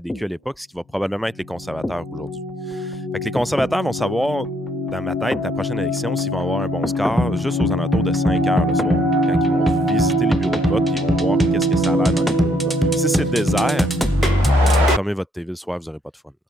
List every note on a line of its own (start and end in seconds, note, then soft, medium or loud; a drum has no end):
0.10 13.97 C#4 medium
0.10 7.01 F#4 medium
0.10 3.56 F#5 medium
0.10 kick loud
0.10 closed hi-hat medium
0.43 closed hi-hat soft
0.53 closed hi-hat medium
0.75 closed hi-hat medium
0.97 closed hi-hat medium
1.18 closed hi-hat medium
1.40 closed hi-hat medium
1.62 closed hi-hat soft
1.73 closed hi-hat medium
1.84 kick loud
1.84 closed hi-hat medium
2.17 closed hi-hat soft
2.27 closed hi-hat medium
2.49 closed hi-hat medium
2.71 closed hi-hat medium
2.92 closed hi-hat medium
3.14 closed hi-hat medium
3.36 kick medium
3.36 closed hi-hat medium
3.47 closed hi-hat medium
3.57 7.04 E5 medium
3.57 kick loud
3.57 closed hi-hat medium
3.91 closed hi-hat soft
4.01 closed hi-hat medium
4.23 closed hi-hat medium
4.45 closed hi-hat medium
4.66 closed hi-hat medium
4.88 closed hi-hat medium
5.10 closed hi-hat soft
5.21 closed hi-hat soft
5.31 kick loud
5.31 closed hi-hat medium
5.65 closed hi-hat soft
5.75 closed hi-hat medium
5.97 closed hi-hat soft
6.18 closed hi-hat medium
6.40 closed hi-hat medium
6.62 closed hi-hat medium
6.83 kick medium
6.83 closed hi-hat soft
6.95 closed hi-hat medium
7.05 13.97 E4 medium
7.05 10.52 F#5 medium
7.05 kick loud
7.05 closed hi-hat medium
7.17 high conga medium
7.39 closed hi-hat soft
7.49 closed hi-hat medium
7.60 high conga medium
7.71 closed hi-hat soft
7.92 closed hi-hat medium
7.92 high conga medium
8.14 closed hi-hat medium
8.25 high conga medium
8.36 closed hi-hat medium
8.57 closed hi-hat soft
8.57 high conga loud
8.69 closed hi-hat soft
8.79 kick loud
8.79 closed hi-hat medium
8.90 high conga medium
9.12 closed hi-hat soft
9.23 closed hi-hat medium
9.34 high conga medium
9.45 closed hi-hat soft
9.66 closed hi-hat medium
9.66 high conga medium
9.88 closed hi-hat medium
9.99 high conga medium
10.10 closed hi-hat medium
10.31 kick medium
10.31 closed hi-hat soft
10.31 high conga medium
10.43 closed hi-hat soft
10.53 14.00 B4 medium
10.53 kick loud
10.53 closed hi-hat medium
10.64 high conga medium
10.86 closed hi-hat soft
10.97 closed hi-hat medium
11.08 high conga medium
11.19 closed hi-hat soft
11.40 closed hi-hat medium
11.40 high conga medium
11.62 closed hi-hat medium
11.73 high conga medium
11.84 closed hi-hat medium
12.05 closed hi-hat soft
12.05 high conga medium
12.17 closed hi-hat soft
12.27 kick loud
12.27 closed hi-hat medium
12.39 high conga medium
12.60 closed hi-hat soft
12.71 closed hi-hat medium
12.82 high conga medium
12.92 closed hi-hat medium
13.14 closed hi-hat medium
13.14 high conga medium
13.36 closed hi-hat medium
13.48 high conga medium
13.58 closed hi-hat medium
13.69 closed hi-hat soft
13.79 kick medium
13.79 closed hi-hat medium
13.79 high conga medium
13.91 closed hi-hat soft
14.01 14.43 F#1 medium
14.01 14.97 C#4 medium
14.01 14.97 F#4 medium
14.01 14.97 F#5 medium
14.01 kick loud
14.01 closed hi-hat medium
14.01 riser medium
14.23 snare medium
14.23 closed hi-hat medium
14.44 14.97 C#2 medium
14.44 closed hi-hat medium
14.66 closed hi-hat soft
14.70 closed hi-hat medium
14.74 closed hi-hat medium
14.88 snare loud
14.88 closed hi-hat medium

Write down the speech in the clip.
DQ à l'époque, ce qui va probablement être les conservateurs aujourd'hui. Fait que les conservateurs vont savoir, dans ma tête, la prochaine élection, s'ils vont avoir un bon score juste aux alentours de 5 heures le soir, quand ils vont visiter les bureaux de vote, puis ils vont voir qu'est-ce que ça a l'air dans les bureaux de vote. Si c'est désert, euh, fermez votre TV le soir, vous n'aurez pas de fun.